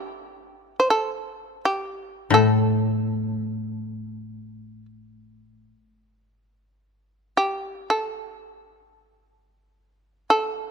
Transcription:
Already playing: G4
0.80 C5
0.90 A4
1.65 G4
2.30 A2 A4
7.37 G4
7.90 A4
10.30 A4

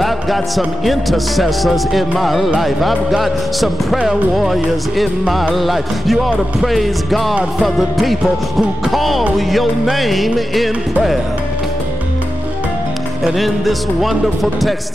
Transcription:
Already playing: C2
0.01 D#3 G3 G4 D#5, high bongo, high conga, low timbale, maracas
0.22 F2 F3 C4 C5 F5, high conga, high timbale, maracas
0.43 A3 A4, high bongo, high conga, maracas
0.64 C2 D#3 D#4, high bongo, high conga, high timbale, maracas
0.85 A#1 D#4 D#5, high bongo, high conga, high timbale, maracas
0.99 high timbale
1.06 F3 F4, low bongo, maracas
1.13 low timbale
1.27 D4 D5, high bongo, high conga, high timbale, long guiro, maracas
1.48 F3 F4 G4 A4 G5, high bongo, high conga, high timbale, maracas
1.70 high bongo, high conga, low timbale, short guiro, maracas
1.91 F2 D3 D4 D5, high timbale, short guiro, maracas
2.12 F4 F5, high bongo, high conga, high timbale, long guiro, maracas
2.33 F3 D4 F4 A4 D5, high bongo, high conga, maracas
2.53 D#2, high bongo, low bongo, high conga, high timbale, low timbale, short guiro, maracas
2.75 D#3 C#4 D#4 C#5 D#5, high bongo, high conga, short guiro, maracas
2.95 D#3 D#4 D#5, high bongo, high timbale, long guiro, maracas
3.16 high bongo, high conga, high timbale, maracas
3.38 G3 G4 A#4, high bongo, high conga, low timbale, short guiro, maracas
3.59 D#2 D#3 D#4 D#5, high conga, high timbale, short guiro, maracas
3.80 high bongo, high conga, long guiro, maracas
4.01 G3 G4 A#4, high bongo, high conga, high timbale, maracas
4.22 G#1, high bongo, low bongo, high conga, high timbale, low timbale, short guiro, maracas
4.43 D#3 D#4 D#5, high bongo, short guiro, maracas
4.64 high bongo, high conga, high timbale, long guiro, maracas
4.85 G#3 G4 G#4, high bongo, high conga, high timbale, maracas
5.06 high bongo, high conga, low timbale, short guiro, maracas
5.27 D#2 D#3 D#4 D#5, high timbale, short guiro, maracas
5.48 high bongo, high conga, high timbale, long guiro, maracas
5.69 G#3 G4 G#4, high bongo, high conga, maracas
5.90 A#1, high bongo, low bongo, high conga, high timbale, low timbale, short guiro, maracas
6.11 D3 D4 D5, high bongo, high conga, short guiro, maracas
6.32 D3 D4 D5, high bongo, high conga, high timbale, long guiro, maracas
6.53 high bongo, high conga, high timbale, maracas
6.74 F3 F4 G#4, high bongo, high conga, low timbale, short guiro, maracas
6.96 F2 D3 D4 D5, high conga, high timbale, short guiro, maracas
7.17 high bongo, high conga, long guiro, maracas
7.37 F3 F4 G#4, high bongo, high conga, high timbale, maracas
7.58 D#2 F4 F5, high bongo, low bongo, high conga, high timbale, low timbale, short guiro, maracas
7.79 D#3 D#4 D#5, high bongo, high conga, short guiro, maracas
8.00 D#4 D#5, high bongo, high conga, high timbale, long guiro, maracas
8.21 G3 A#3 G4 A4 A5, high bongo, high conga, high timbale, maracas
8.42 high bongo, high conga, low timbale, short guiro, maracas
8.63 A#1 D#3 D#4 D#5, high timbale, short guiro, maracas
8.84 G4 G5, high bongo, high conga, high timbale, long guiro, maracas
9.05 G3 D#4 G4 A#4 D#5, high bongo, high conga, maracas
9.27 D2, high bongo, low bongo, high conga, high timbale, low timbale, short guiro, maracas
9.48 D3 D4 D5, high bongo, short guiro, maracas
9.69 D3 D4 D5, high bongo, high conga, high timbale, long guiro, maracas
9.90 high bongo, high conga, high timbale, maracas
10.11 F3 F4 G#4, high bongo, high conga, low timbale, short guiro, maracas
10.32 C#2 C#3 C#4 C#5, high conga, high timbale, short guiro, maracas
10.54 high bongo, high conga, long guiro, maracas
10.75 F3 F4 G#4, high bongo, high conga, high timbale, maracas
10.96 C2 D#4 D#5, high bongo, low bongo, high conga, high timbale, low timbale, short guiro, maracas
11.17 C3 C4 C5, high bongo, short guiro, maracas
11.37 D4 D5, high bongo, high conga, high timbale, long guiro, maracas
11.59 D#3 D#4 G4, high bongo, high conga, high timbale, maracas
11.80 C4 C5, high bongo, high conga, low timbale, short guiro, maracas
12.01 D#2 C3 C4 C5, high timbale, short guiro, maracas
12.22 D#4 D#5, high bongo, high conga, high timbale, long guiro, maracas
12.43 D#3 D#4 G4, high bongo, high conga, maracas
12.51 G4 G5
12.64 F2 F4 F5, high bongo, low bongo, high conga, high timbale, low timbale, short guiro, maracas
12.85 C3 C4 D#4 C5 D#5, high bongo, high conga, short guiro, maracas
13.06 C3 C4 C5, high bongo, high conga, high timbale, long guiro, maracas
13.27 high bongo, high conga, high timbale, maracas
13.48 D#3 D#4 F4, high bongo, high conga, low timbale, short guiro, maracas
13.69 C2 C3 C4 C5, high conga, high timbale, short guiro, maracas
13.90 high bongo, high conga, long guiro, maracas
14.11 D#3 D#4 F4, high bongo, high conga, high timbale, maracas
14.32 F2, high conga, high timbale, short guiro, maracas
14.52 C3 C4 C5, low bongo, low timbale, short guiro, maracas

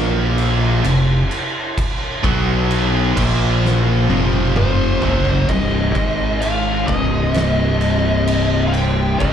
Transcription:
Already playing: A#1 A#2 F3 A#3
0.38 crash
0.84 F1 F2 C3, crash
1.31 crash
1.78 kick, crash
2.24 B1 B2 F#3 B3, kick, crash
2.71 crash
3.17 A#1 A#2 F3 A#3, kick, crash
3.65 snare
4.09 F1 F2 C3 F3, high tom
4.33 high tom
4.56 C5, mid tom
5.01 F#1 F#2 C#3 F#3, floor tom
5.25 floor tom
5.48 C1 C2 G2 C3 D#5, kick, crash
5.94 G#1 G#2 D#3 G#3, kick, crash
6.42 F5, crash
6.87 C1 C2 G2 C3 D#5, kick, crash
7.34 snare, crash
7.81 crash
8.28 crash
8.67 F5
8.72 G5, crash
9.20 C#1 C#2 G#2 C#3 D#5, kick, crash

